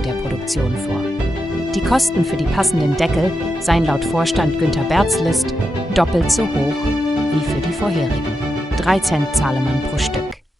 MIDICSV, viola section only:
0, 0, Header, 1, 2, 480
1, 0, Start_track
1, 0, Tempo, 626959
1, 921, Time_signature, 4, 2, 24, 8
1, 7896, End_track
2, 0, Start_track
2, 0, Title_t, "Viola section"
2, 0, Program_c, 0, 48
2, 77, Note_on_c, 0, 67, 46
2, 79, Note_off_c, 0, 67, 0
2, 79, Note_on_c, 0, 67, 51
2, 127, Note_off_c, 0, 67, 0
2, 202, Note_on_c, 0, 67, 48
2, 205, Note_off_c, 0, 67, 0
2, 205, Note_on_c, 0, 67, 52
2, 252, Note_off_c, 0, 67, 0
2, 321, Note_on_c, 0, 67, 48
2, 325, Note_off_c, 0, 67, 0
2, 325, Note_on_c, 0, 67, 49
2, 372, Note_off_c, 0, 67, 0
2, 434, Note_on_c, 0, 67, 70
2, 436, Note_off_c, 0, 67, 0
2, 436, Note_on_c, 0, 67, 65
2, 485, Note_off_c, 0, 67, 0
2, 556, Note_on_c, 0, 67, 55
2, 558, Note_off_c, 0, 67, 0
2, 558, Note_on_c, 0, 67, 55
2, 607, Note_off_c, 0, 67, 0
2, 671, Note_on_c, 0, 67, 52
2, 673, Note_off_c, 0, 67, 0
2, 673, Note_on_c, 0, 67, 59
2, 723, Note_off_c, 0, 67, 0
2, 793, Note_on_c, 0, 67, 62
2, 795, Note_off_c, 0, 67, 0
2, 795, Note_on_c, 0, 67, 57
2, 845, Note_off_c, 0, 67, 0
2, 914, Note_on_c, 0, 67, 72
2, 964, Note_off_c, 0, 67, 0
2, 1037, Note_on_c, 0, 67, 52
2, 1086, Note_off_c, 0, 67, 0
2, 1147, Note_on_c, 0, 67, 54
2, 1152, Note_off_c, 0, 67, 0
2, 1152, Note_on_c, 0, 67, 42
2, 1202, Note_off_c, 0, 67, 0
2, 1272, Note_on_c, 0, 67, 49
2, 1276, Note_off_c, 0, 67, 0
2, 1276, Note_on_c, 0, 67, 52
2, 1326, Note_off_c, 0, 67, 0
2, 1402, Note_on_c, 0, 67, 71
2, 1403, Note_off_c, 0, 67, 0
2, 1403, Note_on_c, 0, 67, 78
2, 1452, Note_off_c, 0, 67, 0
2, 1637, Note_on_c, 0, 67, 51
2, 1638, Note_off_c, 0, 67, 0
2, 1638, Note_on_c, 0, 67, 47
2, 1688, Note_off_c, 0, 67, 0
2, 1757, Note_on_c, 0, 67, 53
2, 1760, Note_off_c, 0, 67, 0
2, 1760, Note_on_c, 0, 67, 57
2, 1809, Note_off_c, 0, 67, 0
2, 1875, Note_on_c, 0, 67, 74
2, 1876, Note_off_c, 0, 67, 0
2, 1876, Note_on_c, 0, 67, 84
2, 1926, Note_off_c, 0, 67, 0
2, 1999, Note_on_c, 0, 67, 54
2, 2000, Note_off_c, 0, 67, 0
2, 2000, Note_on_c, 0, 67, 59
2, 2049, Note_off_c, 0, 67, 0
2, 2125, Note_on_c, 0, 67, 61
2, 2130, Note_off_c, 0, 67, 0
2, 2130, Note_on_c, 0, 67, 58
2, 2177, Note_off_c, 0, 67, 0
2, 2239, Note_on_c, 0, 67, 52
2, 2241, Note_off_c, 0, 67, 0
2, 2241, Note_on_c, 0, 67, 60
2, 2290, Note_off_c, 0, 67, 0
2, 2364, Note_on_c, 0, 67, 72
2, 2365, Note_off_c, 0, 67, 0
2, 2365, Note_on_c, 0, 67, 69
2, 2413, Note_off_c, 0, 67, 0
2, 2482, Note_on_c, 0, 67, 58
2, 2485, Note_off_c, 0, 67, 0
2, 2485, Note_on_c, 0, 67, 64
2, 2533, Note_off_c, 0, 67, 0
2, 2597, Note_on_c, 0, 67, 55
2, 2647, Note_off_c, 0, 67, 0
2, 2717, Note_on_c, 0, 67, 69
2, 2719, Note_off_c, 0, 67, 0
2, 2719, Note_on_c, 0, 67, 60
2, 2768, Note_off_c, 0, 67, 0
2, 2833, Note_on_c, 0, 67, 85
2, 2835, Note_off_c, 0, 67, 0
2, 2835, Note_on_c, 0, 67, 79
2, 2885, Note_off_c, 0, 67, 0
2, 2964, Note_on_c, 0, 67, 58
2, 2965, Note_off_c, 0, 67, 0
2, 2965, Note_on_c, 0, 67, 62
2, 3013, Note_off_c, 0, 67, 0
2, 3087, Note_on_c, 0, 67, 57
2, 3088, Note_off_c, 0, 67, 0
2, 3088, Note_on_c, 0, 67, 50
2, 3136, Note_off_c, 0, 67, 0
2, 3200, Note_on_c, 0, 67, 55
2, 3202, Note_off_c, 0, 67, 0
2, 3202, Note_on_c, 0, 67, 53
2, 3251, Note_off_c, 0, 67, 0
2, 3321, Note_on_c, 0, 67, 81
2, 3323, Note_off_c, 0, 67, 0
2, 3323, Note_on_c, 0, 67, 71
2, 3372, Note_off_c, 0, 67, 0
2, 3565, Note_on_c, 0, 67, 58
2, 3566, Note_off_c, 0, 67, 0
2, 3566, Note_on_c, 0, 67, 63
2, 3615, Note_off_c, 0, 67, 0
2, 3685, Note_on_c, 0, 67, 58
2, 3688, Note_off_c, 0, 67, 0
2, 3688, Note_on_c, 0, 67, 62
2, 3736, Note_off_c, 0, 67, 0
2, 3809, Note_on_c, 0, 67, 87
2, 3857, Note_off_c, 0, 67, 0
2, 3924, Note_on_c, 0, 67, 56
2, 3925, Note_off_c, 0, 67, 0
2, 3925, Note_on_c, 0, 67, 58
2, 3973, Note_off_c, 0, 67, 0
2, 4044, Note_on_c, 0, 67, 63
2, 4093, Note_off_c, 0, 67, 0
2, 4165, Note_on_c, 0, 67, 55
2, 4166, Note_off_c, 0, 67, 0
2, 4166, Note_on_c, 0, 67, 66
2, 4214, Note_off_c, 0, 67, 0
2, 4284, Note_on_c, 0, 67, 70
2, 4285, Note_off_c, 0, 67, 0
2, 4285, Note_on_c, 0, 67, 75
2, 4333, Note_off_c, 0, 67, 0
2, 4402, Note_on_c, 0, 67, 61
2, 4406, Note_off_c, 0, 67, 0
2, 4406, Note_on_c, 0, 67, 66
2, 4454, Note_off_c, 0, 67, 0
2, 4522, Note_on_c, 0, 67, 69
2, 4523, Note_off_c, 0, 67, 0
2, 4523, Note_on_c, 0, 67, 65
2, 4572, Note_off_c, 0, 67, 0
2, 4655, Note_on_c, 0, 67, 63
2, 4701, Note_off_c, 0, 67, 0
2, 4763, Note_on_c, 0, 66, 84
2, 4766, Note_on_c, 0, 69, 79
2, 4811, Note_off_c, 0, 66, 0
2, 4814, Note_off_c, 0, 69, 0
2, 4883, Note_on_c, 0, 69, 59
2, 4884, Note_on_c, 0, 66, 52
2, 4931, Note_off_c, 0, 66, 0
2, 4931, Note_off_c, 0, 69, 0
2, 4999, Note_on_c, 0, 66, 54
2, 5002, Note_on_c, 0, 69, 47
2, 5047, Note_off_c, 0, 66, 0
2, 5050, Note_off_c, 0, 69, 0
2, 5123, Note_on_c, 0, 69, 51
2, 5124, Note_on_c, 0, 66, 51
2, 5171, Note_off_c, 0, 69, 0
2, 5172, Note_off_c, 0, 66, 0
2, 5243, Note_on_c, 0, 66, 71
2, 5245, Note_on_c, 0, 69, 79
2, 5291, Note_off_c, 0, 66, 0
2, 5292, Note_off_c, 0, 69, 0
2, 5484, Note_on_c, 0, 66, 57
2, 5487, Note_on_c, 0, 69, 56
2, 5531, Note_off_c, 0, 66, 0
2, 5533, Note_off_c, 0, 69, 0
2, 5602, Note_on_c, 0, 69, 66
2, 5604, Note_on_c, 0, 66, 67
2, 5649, Note_off_c, 0, 69, 0
2, 5651, Note_off_c, 0, 66, 0
2, 5728, Note_on_c, 0, 66, 79
2, 5729, Note_on_c, 0, 69, 78
2, 5774, Note_off_c, 0, 66, 0
2, 5775, Note_off_c, 0, 69, 0
2, 5842, Note_on_c, 0, 69, 59
2, 5843, Note_on_c, 0, 66, 62
2, 5889, Note_off_c, 0, 69, 0
2, 5890, Note_off_c, 0, 66, 0
2, 5963, Note_on_c, 0, 66, 72
2, 5966, Note_on_c, 0, 69, 66
2, 6010, Note_off_c, 0, 66, 0
2, 6012, Note_off_c, 0, 69, 0
2, 6086, Note_on_c, 0, 66, 53
2, 6087, Note_on_c, 0, 69, 57
2, 6133, Note_off_c, 0, 66, 0
2, 6133, Note_off_c, 0, 69, 0
2, 6204, Note_on_c, 0, 66, 82
2, 6204, Note_on_c, 0, 69, 78
2, 6250, Note_off_c, 0, 69, 0
2, 6251, Note_off_c, 0, 66, 0
2, 6318, Note_on_c, 0, 66, 66
2, 6321, Note_on_c, 0, 69, 60
2, 6366, Note_off_c, 0, 66, 0
2, 6368, Note_off_c, 0, 69, 0
2, 6435, Note_on_c, 0, 66, 60
2, 6437, Note_on_c, 0, 69, 66
2, 6483, Note_off_c, 0, 66, 0
2, 6485, Note_off_c, 0, 69, 0
2, 6553, Note_on_c, 0, 66, 68
2, 6553, Note_on_c, 0, 69, 66
2, 6602, Note_off_c, 0, 66, 0
2, 6602, Note_off_c, 0, 69, 0
2, 6667, Note_on_c, 0, 69, 77
2, 6668, Note_on_c, 0, 66, 81
2, 6717, Note_off_c, 0, 69, 0
2, 6718, Note_off_c, 0, 66, 0
2, 6789, Note_on_c, 0, 69, 53
2, 6790, Note_on_c, 0, 66, 54
2, 6838, Note_off_c, 0, 69, 0
2, 6839, Note_off_c, 0, 66, 0
2, 6910, Note_on_c, 0, 66, 57
2, 6912, Note_on_c, 0, 69, 55
2, 6959, Note_off_c, 0, 66, 0
2, 6960, Note_off_c, 0, 69, 0
2, 7034, Note_on_c, 0, 66, 50
2, 7037, Note_on_c, 0, 69, 47
2, 7082, Note_off_c, 0, 66, 0
2, 7085, Note_off_c, 0, 69, 0
2, 7146, Note_on_c, 0, 69, 68
2, 7148, Note_on_c, 0, 66, 87
2, 7196, Note_off_c, 0, 69, 0
2, 7197, Note_off_c, 0, 66, 0
2, 7388, Note_on_c, 0, 66, 55
2, 7388, Note_on_c, 0, 69, 56
2, 7437, Note_off_c, 0, 66, 0
2, 7437, Note_off_c, 0, 69, 0
2, 7516, Note_on_c, 0, 66, 61
2, 7518, Note_on_c, 0, 69, 60
2, 7564, Note_off_c, 0, 66, 0
2, 7566, Note_off_c, 0, 69, 0
2, 7639, Note_on_c, 0, 66, 80
2, 7642, Note_on_c, 0, 69, 74
2, 7686, Note_off_c, 0, 66, 0
2, 7689, Note_off_c, 0, 69, 0
2, 7758, Note_on_c, 0, 66, 59
2, 7758, Note_on_c, 0, 69, 59
2, 7806, Note_off_c, 0, 66, 0
2, 7806, Note_off_c, 0, 69, 0
2, 7896, End_track
0, 0, End_of_file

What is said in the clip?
der Produktion vor. Die Kosten für die passenden Deckel seien laut Vorstand Günter Berzlist doppelt so hoch wie für die vorherigen. Drei Cent zahle man pro Stück.